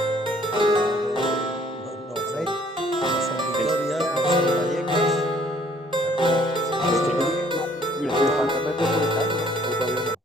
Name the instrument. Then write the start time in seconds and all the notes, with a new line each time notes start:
harpsichord
Already playing: A2 A3 C4 E4 C5
0.26 A#4
0.43 A4
0.53 B2 G#3 D4
0.60 G#4
0.76 F#4
1.16 C3 A3 C4
1.23 E4
2.16 A4
2.47 G4
2.77 F4
2.92 E4
3.02 C3 G3 C4
3.06 E4 E5
3.39 D5
3.54 C5
3.69 E5
4.00 D5
4.17 C5
4.24 D3 F3 B3
4.30 D4 B4
4.48 A4
4.88 D3 E3 B3
4.92 E4 G#4
5.93 C5
6.18 C3 E3 C4
6.23 E4 B4
6.56 A4
6.72 G4
6.80 D2 F3 B3
6.85 D4 D5
7.21 C5
7.51 B4
7.82 A4
8.10 E2 E3 B3
8.14 D4 G#4
8.49 B4
8.79 A2 E3 A3
8.83 C4 A4
8.93 B4
9.03 A4
9.11 B4
9.20 A4
9.30 B4
9.39 A4
9.46 B4
9.56 A4
9.64 B4
9.72 A4
9.81 B4
9.88 A4
9.97 B4
10.06 A4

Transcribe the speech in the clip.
cuidado con. No, no, son, sí. no son victorias, no son vallecas. Claro. No. Que, que, le falta metropolitano, ¿no? O todavía no.